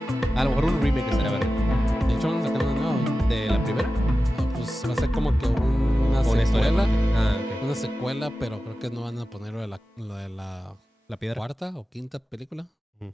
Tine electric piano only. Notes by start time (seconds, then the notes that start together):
1.11 A3 C4 E4
1.69 A3 C4
1.73 E4
3.48 A3 C4 E4
5.54 A3 C4
5.60 E4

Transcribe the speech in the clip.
A lo mejor un remake estaría verga. De hecho, van a sacar una nueva, güey. ¿De la primera? Ah, pues va a ser como que una ¿O una historia secuela. Ah, ok. Una secuela, pero creo que no van a poner lo de la, lo de la La piedra. cuarta o quinta película.